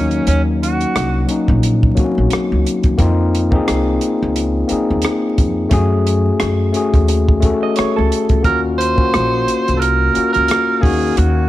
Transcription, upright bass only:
0.00 0.21 D#2 medium
0.27 0.83 D#2 medium
0.96 1.24 C2 medium
1.49 1.89 A#1 medium
1.98 muted upright bass stroke soft
2.18 2.29 A#1 medium
2.32 muted upright bass stroke soft
2.52 2.63 C#2 medium
2.85 2.97 D#2 medium
3.00 3.56 F2 loud
3.69 3.96 C2 medium
4.22 4.62 C#2 medium
4.71 muted upright bass stroke soft
4.90 5.02 D#2 medium
5.40 5.67 F2 medium
5.72 6.28 F#2 loud
6.42 6.70 F#2 medium
6.95 7.51 D#2 medium
7.79 muted upright bass stroke soft
7.98 8.09 C#2 medium
8.31 8.45 C#2 medium
8.45 9.02 D#2 medium
9.15 9.42 A#1 medium
9.68 10.08 C2 medium
10.17 muted upright bass stroke soft
10.36 10.47 C#2 medium
10.84 11.12 D#2 medium
11.18 11.49 D#2 loud

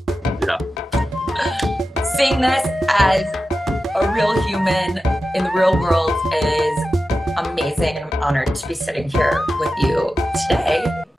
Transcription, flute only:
0.96 1.02 A#5 loud
1.14 1.32 C6 medium
1.31 1.47 A#5 loud
1.47 1.81 G5 medium
1.47 1.52 A#5 medium
1.97 2.51 F5 medium
2.49 2.99 D#5 medium
3.00 3.48 D#5 medium
3.51 3.83 F5 medium
3.86 4.05 G5 medium
4.03 4.54 A#5 medium
4.55 4.90 A#5 loud
5.06 5.21 G5 loud
5.22 5.40 G5 medium
5.39 5.84 A#5 loud
5.82 5.90 C6 medium
5.89 6.07 A#5 medium
6.07 6.34 C6 loud
6.33 6.42 A#5 medium
6.42 6.86 A#5 medium
6.85 6.95 G5 medium
6.94 7.10 F5 medium
7.11 7.75 G5 medium
9.15 9.34 C6 loud
9.32 9.52 D#6 medium
9.51 9.68 C6 loud
9.68 9.74 C6 medium
9.73 10.02 A#5 loud
10.18 10.72 G5 loud
10.70 11.04 F5 medium

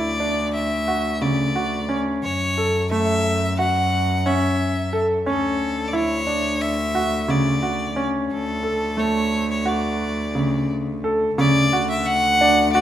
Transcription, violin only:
0.00 0.51 D5 medium
0.54 1.23 E5 medium
1.22 1.98 D5 medium
2.23 2.87 C#5 loud
2.92 3.55 E5 loud
3.60 4.28 F#5 medium
4.27 5.02 E5 medium
5.30 5.89 A4 medium
5.88 5.97 D5 medium
5.95 6.63 C#5 medium
6.62 7.32 E5 medium
7.30 8.05 D5 medium
8.32 9.01 A4 medium
8.99 9.50 C#5 medium
9.51 9.70 C#5 medium
9.68 10.70 D5 medium
11.39 11.87 D5 loud
11.90 12.07 E5 medium
12.06 12.73 F#5 loud
12.73 12.81 D5 medium

